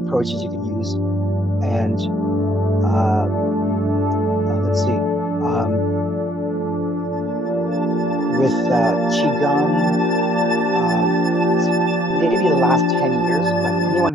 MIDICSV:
0, 0, Header, 1, 3, 480
1, 0, Start_track
1, 0, Key_signature, -2, "minor"
1, 0, Tempo, 500000
1, 13528, End_track
2, 0, Start_track
2, 0, Title_t, "Synth texture"
2, 0, Program_c, 0, 99
2, 6463, Note_on_c, 0, 81, 77
2, 13528, Note_off_c, 0, 81, 0
2, 13528, End_track
3, 0, Start_track
3, 0, Title_t, "Analog synth pad"
3, 0, Program_c, 1, 89
3, 0, Note_on_c, 1, 62, 67
3, 0, Note_on_c, 1, 67, 76
3, 40, Note_on_c, 1, 43, 77
3, 471, Note_on_c, 1, 53, 87
3, 1246, Note_on_c, 1, 57, 69
3, 1263, Note_on_c, 1, 69, 83
3, 1986, Note_off_c, 1, 67, 0
3, 6434, Note_off_c, 1, 43, 0
3, 6437, Note_off_c, 1, 57, 0
3, 6764, Note_on_c, 1, 58, 84
3, 7046, Note_on_c, 1, 67, 67
3, 8165, Note_off_c, 1, 69, 0
3, 12788, Note_on_c, 1, 43, 73
3, 12797, Note_off_c, 1, 58, 0
3, 13528, Note_off_c, 1, 43, 0
3, 13528, Note_off_c, 1, 53, 0
3, 13528, Note_off_c, 1, 62, 0
3, 13528, Note_off_c, 1, 67, 0
3, 13528, End_track
0, 0, End_of_file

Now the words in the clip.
approaches you can use, and uh, uh, let's see, um, with uh, qigong, uh, it's maybe the last ten years. But anyone